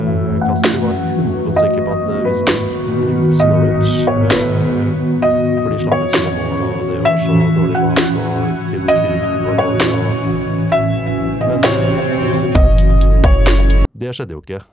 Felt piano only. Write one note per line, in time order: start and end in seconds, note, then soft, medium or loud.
0.00 0.38 E5 loud
0.41 1.52 F#5 medium
1.56 2.21 D#5 loud
2.25 3.35 B4 medium
3.40 4.04 D#5 loud
4.07 4.29 C#5 medium
4.30 5.18 B4 medium
5.22 5.87 D#5 loud
5.92 7.02 C#5 medium
7.05 7.70 E5 loud
7.75 8.85 F#5 medium
8.88 9.53 D#5 loud
9.58 10.68 C#5 medium
10.72 11.37 E5 medium
11.41 11.63 D#5 medium
11.64 12.51 C#5 medium
12.55 13.20 D#5 loud
13.24 13.85 C#5 medium